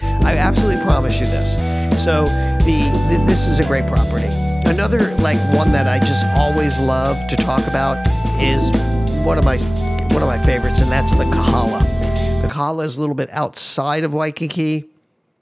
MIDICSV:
0, 0, Header, 1, 6, 480
1, 0, Start_track
1, 0, Tempo, 681818
1, 1832, Time_signature, 4, 2, 24, 8
1, 8798, End_track
2, 0, Start_track
2, 0, Title_t, "Flute"
2, 0, Program_c, 0, 73
2, 0, Note_on_c, 0, 81, 110
2, 215, Note_off_c, 0, 81, 0
2, 404, Note_on_c, 0, 79, 100
2, 651, Note_on_c, 0, 76, 97
2, 661, Note_off_c, 0, 79, 0
2, 1136, Note_on_c, 0, 78, 87
2, 1147, Note_off_c, 0, 76, 0
2, 1364, Note_off_c, 0, 78, 0
2, 1373, Note_on_c, 0, 79, 97
2, 1851, Note_on_c, 0, 81, 107
2, 1861, Note_off_c, 0, 79, 0
2, 2333, Note_on_c, 0, 79, 102
2, 2344, Note_off_c, 0, 81, 0
2, 2575, Note_on_c, 0, 76, 102
2, 2586, Note_off_c, 0, 79, 0
2, 3005, Note_on_c, 0, 79, 74
2, 3016, Note_off_c, 0, 76, 0
2, 3063, Note_on_c, 0, 78, 89
2, 3074, Note_off_c, 0, 79, 0
2, 3344, Note_off_c, 0, 78, 0
2, 3556, Note_on_c, 0, 79, 113
2, 4989, Note_on_c, 0, 78, 90
2, 5000, Note_off_c, 0, 79, 0
2, 5214, Note_on_c, 0, 79, 105
2, 5225, Note_off_c, 0, 78, 0
2, 5705, Note_on_c, 0, 81, 109
2, 5715, Note_off_c, 0, 79, 0
2, 6168, Note_off_c, 0, 81, 0
2, 6176, Note_on_c, 0, 79, 96
2, 6388, Note_off_c, 0, 79, 0
2, 6412, Note_on_c, 0, 76, 97
2, 6678, Note_off_c, 0, 76, 0
2, 6899, Note_on_c, 0, 78, 91
2, 7145, Note_on_c, 0, 79, 108
2, 7156, Note_off_c, 0, 78, 0
2, 7623, Note_on_c, 0, 81, 124
2, 7634, Note_off_c, 0, 79, 0
2, 8094, Note_on_c, 0, 79, 104
2, 8104, Note_off_c, 0, 81, 0
2, 8331, Note_on_c, 0, 76, 107
2, 8341, Note_off_c, 0, 79, 0
2, 8798, Note_off_c, 0, 76, 0
2, 8798, End_track
3, 0, Start_track
3, 0, Title_t, "Analog synth pad"
3, 0, Program_c, 1, 89
3, 0, Note_on_c, 1, 64, 75
3, 0, Note_on_c, 1, 71, 79
3, 0, Note_on_c, 1, 74, 89
3, 1802, Note_off_c, 1, 64, 0
3, 1830, Note_on_c, 1, 54, 81
3, 3724, Note_off_c, 1, 74, 0
3, 3758, Note_on_c, 1, 76, 91
3, 5640, Note_off_c, 1, 71, 0
3, 5643, Note_off_c, 1, 54, 0
3, 5670, Note_on_c, 1, 67, 79
3, 5672, Note_on_c, 1, 57, 84
3, 5673, Note_on_c, 1, 84, 76
3, 7567, Note_off_c, 1, 76, 0
3, 7588, Note_on_c, 1, 79, 92
3, 8798, Note_off_c, 1, 57, 0
3, 8798, Note_off_c, 1, 67, 0
3, 8798, Note_off_c, 1, 79, 0
3, 8798, Note_off_c, 1, 84, 0
3, 8798, End_track
4, 0, Start_track
4, 0, Title_t, "Felt piano"
4, 0, Program_c, 2, 0
4, 0, Note_on_c, 2, 59, 77
4, 0, Note_on_c, 2, 62, 81
4, 0, Note_on_c, 2, 64, 94
4, 121, Note_off_c, 2, 59, 0
4, 124, Note_off_c, 2, 62, 0
4, 128, Note_off_c, 2, 64, 0
4, 137, Note_on_c, 2, 55, 91
4, 143, Note_on_c, 2, 59, 85
4, 147, Note_on_c, 2, 62, 84
4, 150, Note_on_c, 2, 64, 95
4, 247, Note_off_c, 2, 55, 0
4, 250, Note_off_c, 2, 59, 0
4, 252, Note_off_c, 2, 62, 0
4, 253, Note_off_c, 2, 64, 0
4, 269, Note_on_c, 2, 55, 82
4, 274, Note_on_c, 2, 59, 84
4, 285, Note_on_c, 2, 62, 74
4, 293, Note_on_c, 2, 64, 91
4, 1810, Note_off_c, 2, 55, 0
4, 1813, Note_off_c, 2, 59, 0
4, 1818, Note_off_c, 2, 62, 0
4, 1822, Note_off_c, 2, 64, 0
4, 2061, Note_on_c, 2, 54, 95
4, 2067, Note_on_c, 2, 57, 85
4, 2067, Note_on_c, 2, 59, 88
4, 2075, Note_on_c, 2, 62, 109
4, 2169, Note_off_c, 2, 54, 0
4, 2172, Note_off_c, 2, 57, 0
4, 2172, Note_off_c, 2, 59, 0
4, 2176, Note_off_c, 2, 62, 0
4, 2202, Note_on_c, 2, 54, 90
4, 2208, Note_on_c, 2, 57, 77
4, 2219, Note_on_c, 2, 59, 77
4, 2225, Note_on_c, 2, 62, 94
4, 3964, Note_off_c, 2, 54, 0
4, 3967, Note_off_c, 2, 57, 0
4, 3973, Note_off_c, 2, 59, 0
4, 3975, Note_off_c, 2, 62, 0
4, 3980, Note_on_c, 2, 54, 92
4, 3986, Note_on_c, 2, 57, 88
4, 3988, Note_on_c, 2, 59, 82
4, 3994, Note_on_c, 2, 62, 104
4, 4088, Note_off_c, 2, 54, 0
4, 4091, Note_off_c, 2, 57, 0
4, 4092, Note_off_c, 2, 59, 0
4, 4095, Note_off_c, 2, 62, 0
4, 5906, Note_on_c, 2, 55, 95
4, 5906, Note_on_c, 2, 59, 83
4, 5910, Note_on_c, 2, 60, 86
4, 5918, Note_on_c, 2, 64, 98
4, 6011, Note_off_c, 2, 55, 0
4, 6011, Note_off_c, 2, 59, 0
4, 6013, Note_off_c, 2, 60, 0
4, 6017, Note_off_c, 2, 64, 0
4, 6033, Note_on_c, 2, 55, 81
4, 6040, Note_on_c, 2, 59, 77
4, 6048, Note_on_c, 2, 60, 79
4, 6053, Note_on_c, 2, 64, 91
4, 7800, Note_off_c, 2, 55, 0
4, 7803, Note_off_c, 2, 59, 0
4, 7807, Note_off_c, 2, 60, 0
4, 7810, Note_off_c, 2, 64, 0
4, 7819, Note_on_c, 2, 55, 91
4, 7822, Note_on_c, 2, 59, 83
4, 7824, Note_on_c, 2, 60, 88
4, 7828, Note_on_c, 2, 64, 105
4, 7928, Note_off_c, 2, 55, 0
4, 7929, Note_off_c, 2, 59, 0
4, 7930, Note_off_c, 2, 60, 0
4, 7932, Note_off_c, 2, 64, 0
4, 7943, Note_on_c, 2, 55, 84
4, 7951, Note_on_c, 2, 59, 74
4, 7958, Note_on_c, 2, 60, 82
4, 7967, Note_on_c, 2, 64, 96
4, 8798, Note_off_c, 2, 55, 0
4, 8798, Note_off_c, 2, 59, 0
4, 8798, Note_off_c, 2, 60, 0
4, 8798, Note_off_c, 2, 64, 0
4, 8798, End_track
5, 0, Start_track
5, 0, Title_t, "Fingered electric bass"
5, 0, Program_c, 3, 33
5, 0, Note_on_c, 3, 31, 88
5, 499, Note_off_c, 3, 31, 0
5, 632, Note_on_c, 3, 31, 106
5, 1092, Note_off_c, 3, 31, 0
5, 1110, Note_on_c, 3, 40, 95
5, 1570, Note_off_c, 3, 40, 0
5, 1595, Note_on_c, 3, 36, 81
5, 1808, Note_off_c, 3, 36, 0
5, 1832, Note_on_c, 3, 31, 98
5, 2549, Note_off_c, 3, 31, 0
5, 2549, Note_on_c, 3, 38, 97
5, 3490, Note_off_c, 3, 38, 0
5, 3646, Note_on_c, 3, 43, 85
5, 4481, Note_off_c, 3, 43, 0
5, 4481, Note_on_c, 3, 38, 97
5, 4955, Note_off_c, 3, 38, 0
5, 4955, Note_on_c, 3, 35, 93
5, 5653, Note_off_c, 3, 35, 0
5, 5670, Note_on_c, 3, 33, 100
5, 6391, Note_off_c, 3, 33, 0
5, 6391, Note_on_c, 3, 28, 97
5, 7331, Note_off_c, 3, 28, 0
5, 7483, Note_on_c, 3, 28, 94
5, 8179, Note_off_c, 3, 28, 0
5, 8310, Note_on_c, 3, 28, 104
5, 8771, Note_off_c, 3, 28, 0
5, 8798, End_track
6, 0, Start_track
6, 0, Title_t, "Drums"
6, 47, Note_on_c, 9, 42, 43
6, 118, Note_off_c, 9, 42, 0
6, 150, Note_on_c, 9, 46, 59
6, 154, Note_on_c, 9, 36, 94
6, 221, Note_off_c, 9, 46, 0
6, 225, Note_off_c, 9, 36, 0
6, 393, Note_on_c, 9, 46, 90
6, 404, Note_on_c, 9, 38, 112
6, 464, Note_off_c, 9, 46, 0
6, 474, Note_off_c, 9, 38, 0
6, 523, Note_on_c, 9, 38, 37
6, 593, Note_off_c, 9, 38, 0
6, 630, Note_on_c, 9, 36, 99
6, 635, Note_on_c, 9, 46, 65
6, 701, Note_off_c, 9, 36, 0
6, 706, Note_off_c, 9, 46, 0
6, 764, Note_on_c, 9, 38, 41
6, 835, Note_off_c, 9, 38, 0
6, 874, Note_on_c, 9, 46, 79
6, 944, Note_off_c, 9, 46, 0
6, 1111, Note_on_c, 9, 46, 66
6, 1182, Note_off_c, 9, 46, 0
6, 1346, Note_on_c, 9, 46, 79
6, 1352, Note_on_c, 9, 38, 104
6, 1416, Note_off_c, 9, 46, 0
6, 1422, Note_off_c, 9, 38, 0
6, 1592, Note_on_c, 9, 46, 67
6, 1662, Note_off_c, 9, 46, 0
6, 1831, Note_on_c, 9, 36, 99
6, 1834, Note_on_c, 9, 46, 91
6, 1901, Note_off_c, 9, 36, 0
6, 1904, Note_off_c, 9, 46, 0
6, 1970, Note_on_c, 9, 38, 44
6, 2040, Note_off_c, 9, 38, 0
6, 2071, Note_on_c, 9, 46, 69
6, 2141, Note_off_c, 9, 46, 0
6, 2312, Note_on_c, 9, 38, 121
6, 2312, Note_on_c, 9, 46, 91
6, 2382, Note_off_c, 9, 38, 0
6, 2383, Note_off_c, 9, 46, 0
6, 2551, Note_on_c, 9, 46, 63
6, 2622, Note_off_c, 9, 46, 0
6, 2791, Note_on_c, 9, 36, 112
6, 2794, Note_on_c, 9, 46, 87
6, 2862, Note_off_c, 9, 36, 0
6, 2865, Note_off_c, 9, 46, 0
6, 2933, Note_on_c, 9, 38, 37
6, 3003, Note_off_c, 9, 38, 0
6, 3033, Note_on_c, 9, 46, 66
6, 3104, Note_off_c, 9, 46, 0
6, 3275, Note_on_c, 9, 46, 84
6, 3281, Note_on_c, 9, 38, 97
6, 3346, Note_off_c, 9, 46, 0
6, 3351, Note_off_c, 9, 38, 0
6, 3514, Note_on_c, 9, 46, 78
6, 3522, Note_on_c, 9, 38, 102
6, 3584, Note_off_c, 9, 46, 0
6, 3593, Note_off_c, 9, 38, 0
6, 3648, Note_on_c, 9, 46, 68
6, 3652, Note_on_c, 9, 38, 93
6, 3718, Note_off_c, 9, 46, 0
6, 3723, Note_off_c, 9, 38, 0
6, 3755, Note_on_c, 9, 38, 95
6, 3757, Note_on_c, 9, 46, 78
6, 3825, Note_off_c, 9, 38, 0
6, 3827, Note_off_c, 9, 46, 0
6, 3883, Note_on_c, 9, 46, 82
6, 3897, Note_on_c, 9, 38, 107
6, 3954, Note_off_c, 9, 46, 0
6, 3967, Note_off_c, 9, 38, 0
6, 3991, Note_on_c, 9, 36, 88
6, 3995, Note_on_c, 9, 46, 60
6, 4061, Note_off_c, 9, 36, 0
6, 4066, Note_off_c, 9, 46, 0
6, 4236, Note_on_c, 9, 46, 87
6, 4238, Note_on_c, 9, 38, 106
6, 4306, Note_off_c, 9, 46, 0
6, 4308, Note_off_c, 9, 38, 0
6, 4376, Note_on_c, 9, 38, 38
6, 4446, Note_off_c, 9, 38, 0
6, 4472, Note_on_c, 9, 46, 71
6, 4481, Note_on_c, 9, 36, 83
6, 4543, Note_off_c, 9, 46, 0
6, 4551, Note_off_c, 9, 36, 0
6, 4621, Note_on_c, 9, 38, 37
6, 4692, Note_off_c, 9, 38, 0
6, 4721, Note_on_c, 9, 46, 81
6, 4791, Note_off_c, 9, 46, 0
6, 4962, Note_on_c, 9, 46, 63
6, 5033, Note_off_c, 9, 46, 0
6, 5193, Note_on_c, 9, 46, 81
6, 5199, Note_on_c, 9, 38, 96
6, 5263, Note_off_c, 9, 46, 0
6, 5269, Note_off_c, 9, 38, 0
6, 5334, Note_on_c, 9, 38, 109
6, 5335, Note_on_c, 9, 46, 82
6, 5404, Note_off_c, 9, 38, 0
6, 5405, Note_off_c, 9, 46, 0
6, 5432, Note_on_c, 9, 46, 65
6, 5503, Note_off_c, 9, 46, 0
6, 5664, Note_on_c, 9, 46, 83
6, 5673, Note_on_c, 9, 36, 113
6, 5735, Note_off_c, 9, 46, 0
6, 5743, Note_off_c, 9, 36, 0
6, 5806, Note_on_c, 9, 38, 41
6, 5876, Note_off_c, 9, 38, 0
6, 5909, Note_on_c, 9, 46, 64
6, 5980, Note_off_c, 9, 46, 0
6, 6145, Note_on_c, 9, 46, 91
6, 6155, Note_on_c, 9, 38, 111
6, 6216, Note_off_c, 9, 46, 0
6, 6226, Note_off_c, 9, 38, 0
6, 6387, Note_on_c, 9, 46, 62
6, 6457, Note_off_c, 9, 46, 0
6, 6634, Note_on_c, 9, 36, 105
6, 6636, Note_on_c, 9, 46, 77
6, 6705, Note_off_c, 9, 36, 0
6, 6706, Note_off_c, 9, 46, 0
6, 6765, Note_on_c, 9, 38, 38
6, 6836, Note_off_c, 9, 38, 0
6, 6871, Note_on_c, 9, 46, 60
6, 6941, Note_off_c, 9, 46, 0
6, 7109, Note_on_c, 9, 46, 86
6, 7117, Note_on_c, 9, 38, 98
6, 7179, Note_off_c, 9, 46, 0
6, 7187, Note_off_c, 9, 38, 0
6, 7347, Note_on_c, 9, 46, 65
6, 7353, Note_on_c, 9, 36, 103
6, 7418, Note_off_c, 9, 46, 0
6, 7424, Note_off_c, 9, 36, 0
6, 7492, Note_on_c, 9, 42, 48
6, 7563, Note_off_c, 9, 42, 0
6, 7589, Note_on_c, 9, 36, 114
6, 7590, Note_on_c, 9, 46, 93
6, 7659, Note_off_c, 9, 36, 0
6, 7660, Note_off_c, 9, 46, 0
6, 7723, Note_on_c, 9, 42, 44
6, 7794, Note_off_c, 9, 42, 0
6, 7832, Note_on_c, 9, 46, 62
6, 7833, Note_on_c, 9, 36, 98
6, 7903, Note_off_c, 9, 46, 0
6, 7904, Note_off_c, 9, 36, 0
6, 8078, Note_on_c, 9, 46, 101
6, 8079, Note_on_c, 9, 38, 127
6, 8149, Note_off_c, 9, 46, 0
6, 8150, Note_off_c, 9, 38, 0
6, 8210, Note_on_c, 9, 38, 45
6, 8281, Note_off_c, 9, 38, 0
6, 8310, Note_on_c, 9, 36, 85
6, 8311, Note_on_c, 9, 46, 66
6, 8380, Note_off_c, 9, 36, 0
6, 8382, Note_off_c, 9, 46, 0
6, 8457, Note_on_c, 9, 38, 39
6, 8527, Note_off_c, 9, 38, 0
6, 8558, Note_on_c, 9, 46, 89
6, 8628, Note_off_c, 9, 46, 0
6, 8798, End_track
0, 0, End_of_file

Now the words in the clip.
I absolutely promise you this. So the, the this is a great property. Another like one that I just always love to talk about is one of my one of my favorites, and that's the Kahala. The Kahala is a little bit outside of Waikiki.